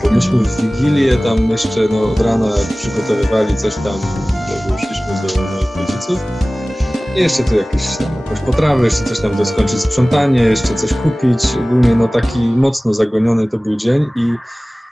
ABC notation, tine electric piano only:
X:1
M:4/4
L:1/16
Q:1/4=113
K:Gm
V:1 name="Tine electric piano"
[B,DFA]3 [B,DFa]3 [B,DFA]2 [B,DFc]3 [B,DFA]3 [B,DFG]2 | [B,D=EA]3 [B,DEa]3 [B,DEA]2 [B,DEa]3 [B,DEA] [C^E^F^A]2 [CEFA]2 | [B,DFA]3 [B,DFA]3 [B,DFA]2 [B,DFA]3 [B,DFA] [=B,DFA]2 [B,DFA]2 | [B,DEG]3 [B,DEG]3 [B,DEG]2 [B,DEA]3 [B,DEG]3 [B,DEG]2 |
[B,DFA]3 [B,DFa]3 [B,DFA]2 [B,DFA]3 [B,DFA]3 [B,DFA]2 | [B,D=EA]2 [B,DEA]2 z2 [B,DEA]2 z [B,DEA]2 z [C^E^F^A]2 z2 |]